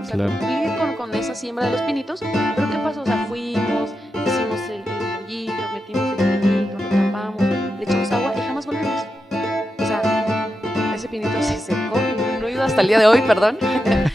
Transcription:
0.28 steel-string acoustic guitar C4 F4
0.40 steel-string acoustic guitar E4 A4, muted steel-string acoustic guitar stroke
0.64 steel-string acoustic guitar C#4 E4 A4
0.76 steel-string acoustic guitar E4 A4
1.12 steel-string acoustic guitar C#4 E4, muted steel-string acoustic guitar stroke
1.61 steel-string acoustic guitar C#4 E4 A4
1.73 steel-string acoustic guitar E4 A4
2.21 steel-string acoustic guitar E4 A4
2.33 steel-string acoustic guitar A3 D4 F4 A4
2.57 steel-string acoustic guitar A3 D4 A4, muted steel-string acoustic guitar stroke
2.70 steel-string acoustic guitar D4 A4, muted steel-string acoustic guitar stroke
3.06 steel-string acoustic guitar A3 D4 F4 A4
3.54 steel-string acoustic guitar A3 D4 F4 A4
3.66 steel-string acoustic guitar D4 F4 A4
4.14 steel-string acoustic guitar D4 F4 A4
4.26 steel-string acoustic guitar C4 F4 A4
4.51 steel-string acoustic guitar F4
4.86 steel-string acoustic guitar F4 A4
5.00 steel-string acoustic guitar F4 A4
5.47 steel-string acoustic guitar F4 A4
5.58 steel-string acoustic guitar A4
5.94 steel-string acoustic guitar C4 A4, muted steel-string acoustic guitar stroke
6.18 steel-string acoustic guitar G3 C4 F4
6.42 steel-string acoustic guitar G3 C4 F4
6.79 steel-string acoustic guitar C4 F4
6.91 steel-string acoustic guitar G3 C4 F4
7.39 steel-string acoustic guitar G3 C4
7.51 steel-string acoustic guitar C4 F4
7.87 steel-string acoustic guitar G3 C4 F4
8.11 steel-string acoustic guitar C#4 E4 A4
8.34 steel-string acoustic guitar C#4 E4 A4
8.71 steel-string acoustic guitar E4 A4
8.83 steel-string acoustic guitar C#4 E4 A4
9.31 steel-string acoustic guitar C#4 E4 A4
9.43 steel-string acoustic guitar E4 A4
9.79 steel-string acoustic guitar C#4 E4 A4
10.03 steel-string acoustic guitar A3 D4 F4 A4
10.27 steel-string acoustic guitar A3 D4 A4, muted steel-string acoustic guitar stroke
10.63 steel-string acoustic guitar F4 A4, muted steel-string acoustic guitar stroke
10.75 steel-string acoustic guitar A3 D4 F4 A4
11.22 steel-string acoustic guitar A3 D4 F4 A4
11.35 steel-string acoustic guitar D4 F4 A4
11.70 steel-string acoustic guitar A3 D4 F4
11.94 steel-string acoustic guitar C4 F4 A4
12.18 steel-string acoustic guitar C4 F4 A4
12.55 steel-string acoustic guitar F4 A4
12.66 steel-string acoustic guitar C4 A4
13.14 steel-string acoustic guitar C4 F4 A4
13.25 steel-string acoustic guitar F4 A4
13.61 steel-string acoustic guitar C4 F4 A4
13.85 steel-string acoustic guitar G3 C4 F4

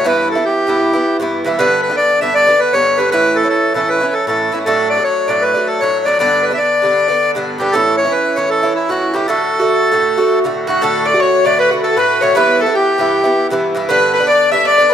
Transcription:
0.04 bouzouki G2 E3 B3 E4, accordion B4
0.31 accordion A4
0.35 bouzouki E3 B3 E4
0.45 accordion G4
0.67 bouzouki G2 E3 B3 E4
0.93 bouzouki E3 B3 E4
1.20 bouzouki G2 E3 B3 E4
1.44 bouzouki G2 E3 B3 E4
1.58 bouzouki G2 D3 B3 D4, accordion B4
1.82 accordion B4
1.90 bouzouki D3 B3 D4
1.97 accordion D5
2.21 bouzouki G2 D3 B3 D4, accordion E5
2.35 accordion D5
2.47 bouzouki D3 B3 D4
2.60 accordion B4
2.73 bouzouki G2 D3 B3 D4, accordion C#5
2.98 bouzouki G2 D3 B3 D4, accordion B4
3.11 bouzouki A2 E3 C#4 E4, accordion B4
3.36 accordion A4
3.43 bouzouki E3 C#4 E4
3.50 accordion A4
3.74 bouzouki A2 E3 C#4 E4, accordion A4
3.89 accordion B4
4.01 bouzouki E3 C#4 E4
4.13 accordion A4
4.27 bouzouki A2 E3 C#4 E4, accordion A4
4.52 bouzouki A2 E3 C#4 E4, accordion E4
4.66 bouzouki A2 F#3 A3 D4, accordion A4
4.90 accordion D5
4.97 bouzouki F#3 A3 D4
5.04 accordion C#5
5.28 bouzouki A2 F#3 A3 D4, accordion D5
5.42 accordion B4
5.54 bouzouki F#3 A3 D4
5.67 accordion A4
5.80 bouzouki A2 F#3 A3 D4, accordion C#5
6.05 bouzouki A2 F#3 A3 D4, accordion D5
6.19 bouzouki G2 D3 B3 D4, accordion D5
6.43 accordion B4
6.50 bouzouki D3 B3 D4, accordion E5
6.57 accordion D5
6.82 bouzouki G2 D3 B3 D4
7.08 bouzouki D3 B3 D4
7.35 bouzouki G2 D3 B3 D4
7.58 bouzouki G2 D3 B3 D4, accordion G4
7.72 bouzouki A2 E3 C#4 E4, accordion A4
7.98 accordion C#5
8.04 bouzouki E3 C#4 E4
8.11 accordion B4
8.36 bouzouki A2 E3 C#4 E4, accordion C#5
8.50 accordion A4
8.63 bouzouki E3 C#4 E4
8.75 accordion E4
8.89 bouzouki A2 E3 C#4 E4, accordion F#4
9.13 bouzouki A2 E3 C#4 E4, accordion G4
9.28 bouzouki A2 D3 A3 F#4, accordion A4
9.59 bouzouki D3 A3 F#4
9.92 bouzouki A2 D3 A3 F#4
10.18 bouzouki D3 A3 F#4
10.44 bouzouki A2 D3 A3 F#4
10.67 bouzouki A2 D3 A3 F#4, mandolin F#4, accordion F#4, fiddle F#4
10.81 bouzouki A2 D3 A3 F#4, mandolin A4, fiddle A4, accordion A4
11.05 mandolin D5, fiddle D5, accordion D5
11.14 bouzouki D3 A3 F#4
11.20 mandolin C#5, fiddle C#5, accordion C#5
11.44 bouzouki A2 D3 A3 F#4, fiddle D5, accordion D5
11.59 mandolin B4, accordion B4, fiddle B4
11.71 bouzouki D3 A3 F#4
11.82 fiddle A4, accordion A4, mandolin A4
11.96 bouzouki A2 D3 A3 F#4, fiddle B4, mandolin B4, accordion B4
12.21 bouzouki A2 D3 A3 F#4, fiddle C#5, accordion C#5, mandolin C#5
12.35 bouzouki G2 E3 B3 E4, fiddle B4, accordion B4, mandolin B4
12.59 fiddle A4, accordion A4, mandolin A4
12.66 bouzouki E3 B3 E4
12.73 fiddle G4, mandolin G4, accordion G4
12.98 bouzouki G2 E3 B3 E4
13.24 bouzouki E3 B3 E4
13.50 bouzouki G2 E3 B3 E4
13.75 bouzouki G2 E3 B3 E4
13.88 bouzouki G2 D3 B3 D4, fiddle B4, mandolin B4, accordion B4
14.13 fiddle B4, mandolin B4, accordion B4
14.20 bouzouki D3 B3 D4
14.27 mandolin D5, fiddle D5, accordion D5
14.51 bouzouki G2 D3 B3 D4, fiddle E5, mandolin E5, accordion E5
14.65 fiddle D5, mandolin D5, accordion D5
14.78 bouzouki D3 B3 D4
14.90 mandolin B4

